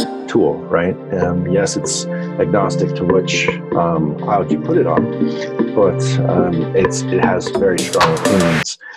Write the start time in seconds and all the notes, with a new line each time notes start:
0.05 D3 F3 A4 C5 E5
0.20 tambourine
0.43 tambourine
0.52 tambourine
0.67 tambourine
0.75 C4 E4 F4 A4
0.90 tambourine
0.99 tambourine
1.14 tambourine
1.22 C4 E4 F4 A4, cross-stick
1.37 tambourine
1.45 C4 E4 F4 A4, tambourine
1.61 tambourine
1.84 C4 E4 F4 G4, cross-stick, tambourine
1.92 tambourine
2.08 tambourine
2.31 tambourine
2.39 tambourine
2.54 tambourine
2.63 C4 E4 F4 A4
2.78 tambourine
2.86 tambourine
3.01 tambourine
3.10 C4 E4 F4 A4, cross-stick
3.25 tambourine
3.33 C4 E4 F4 A4, tambourine
3.48 cross-stick, tambourine
3.57 C3 C4 G4 A#4 D5
3.72 A#3 D4 D#4 F4, cross-stick, tambourine
3.80 tambourine
3.95 tambourine
4.18 tambourine
4.27 tambourine
4.42 tambourine
4.50 A#3 D4 D#4 G4
4.65 tambourine
4.74 tambourine
4.89 tambourine
4.97 A#3 D4 D#4 G4, cross-stick
5.12 tambourine
5.21 A#3 D4 D#4 G4, tambourine
5.36 tambourine
5.44 A4
5.59 A#3 D4 D#4 F4, cross-stick, tambourine
5.67 tambourine
5.82 tambourine
6.06 tambourine
6.14 tambourine
6.29 tambourine
6.38 A#3 D4 D#4 G4
6.53 tambourine
6.61 tambourine
6.76 tambourine
6.85 cross-stick
7.00 tambourine
7.08 tambourine
7.23 A#3 D4 D#4 G4, cross-stick, tambourine
7.46 cross-stick, tambourine
7.55 D2 F3 A4 C5 E5, riser
7.78 D1, open hi-hat
7.93 closed hi-hat
8.02 clap
8.17 closed hi-hat
8.25 C4 E4 F4 A4 D5, cross-stick, open hi-hat
8.40 D5, closed hi-hat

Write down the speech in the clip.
tool, right? Um, yes, it's agnostic to which um, cloud you put it on, but um, it's it has very strong opinions.